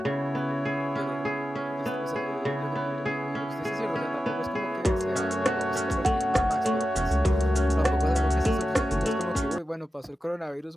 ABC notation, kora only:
X:1
M:4/4
L:1/8
Q:1/4=100
K:F#m
V:1 name="Kora"
C, B, G C G C B, G | C, B, G C G C B, G | F,, C F C A, C A, C | F,, C F C A, C A, C |]